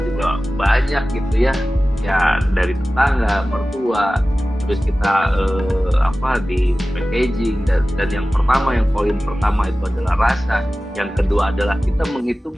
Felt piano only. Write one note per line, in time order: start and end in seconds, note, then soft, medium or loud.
0.00 0.21 B4 medium
1.53 2.37 C#5 medium
3.51 3.72 D5 medium
5.04 5.45 B4 medium
7.00 7.21 B4 medium
8.54 9.38 C#5 medium
10.52 10.72 D5 medium
12.04 12.21 B4 medium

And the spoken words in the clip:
juga banyak gitu ya. Ya dari tetangga, mertua, terus kita uh, apa di packaging dan, dan yang pertama yang poin pertama itu adalah rasa yang kedua adalah kita menghitung